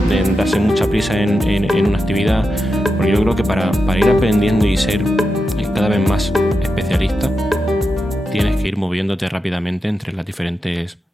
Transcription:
Already playing: C2 C3 F3 G3 D#4 F4 D5
0.11 C4, shaker
0.25 shaker
0.40 D#4, shaker
0.53 D#2, cross-stick, shaker
0.69 G4, shaker
0.82 C2, kick, shaker
0.98 A#3, shaker
1.12 shaker
1.27 F2 C4, shaker
1.40 D#4, kick, shaker
1.57 shaker
1.69 G4, cross-stick, shaker
1.85 kick, shaker
1.99 A#3, shaker
2.16 shaker
2.27 C2 A#3, kick, shaker
2.44 C4, shaker
2.57 shaker
2.73 D#4, shaker
2.86 D#2, cross-stick, shaker
3.02 G4, shaker
3.15 C2, kick, shaker
3.31 A#3, shaker
3.45 shaker
3.60 C4, shaker
3.73 G1 D#4, kick, shaker
3.90 shaker
4.02 G4, cross-stick, shaker
4.18 kick, shaker
4.32 A#3, shaker
4.48 shaker
4.61 C2 A#3, kick, shaker
4.77 C4, shaker
4.90 shaker
5.06 D#4, shaker
5.19 D#2, cross-stick, shaker
5.35 G4, shaker
5.48 C2, kick, shaker
5.64 A#3, shaker
5.78 shaker
5.93 F2 C4, shaker
6.06 D#4, kick, shaker
6.23 shaker
6.35 G4, cross-stick, shaker
6.51 kick, shaker
6.64 A#3, shaker
6.81 shaker
6.93 C2 A#3, kick, shaker
7.09 C4, shaker
7.23 shaker
7.38 D#4, shaker
7.52 D#2, cross-stick, shaker
7.68 G4, shaker
7.81 C2, kick, shaker
7.97 A#3, shaker
8.11 shaker
8.26 C4, shaker
8.39 G1 D#4, kick, shaker
8.57 shaker

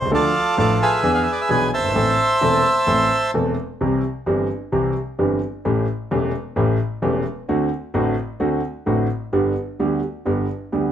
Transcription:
Already playing: C5
0.00 C2
0.05 C#2
0.11 D2 D3 F3 A3 D4 F4 A4 D5
0.57 A1 A2 F3 A3 D4 A4 D5
0.82 G#4 B4 E5
1.03 E2 E3 B3 D4 G#4
1.14 F5
1.23 E5
1.32 D5
1.41 E5
1.49 B1 B2 E3 B3 D4 G#4 G#5
1.74 F#1 C5 E5 A5
1.83 G1
1.89 G#1
1.95 A1 A2 E3 A3 C4 A4
2.41 E1 E2 E3 A3 C4 A4
2.87 A1 A2 E3 A3 C4 A4
3.34 E1 E2 E3 A3 C4 A4
3.81 C2 C3 E3 G3 C4 G4
4.26 G1 G2 E3 G3 C4 G4
4.72 C2 C3 E3 G3 C4 G4
5.19 G1 G2 E3 G3 C4 G4
5.65 A1 A2 E3 A3 C#4 G4
6.11 E1 E2 E3 A3 C#4 G4
6.56 A1 A2 E3 A3 C#4 G4
7.02 E1 E2 E3 A3 C#4 G4
7.49 D2 D3 A3 C4 F#4
7.94 A1 A2 D3 A3 C4 F#4
8.40 D2 D3 A3 C4 F#4
8.86 A1 A2 D3 A3 C4 F#4
9.33 G1 G2 D3 G3 B3 G4
9.79 D2 D3 G3 B3 G4
10.25 G1 G2 D3 G3 B3 G4
10.72 D2 D3 G3 B3 G4

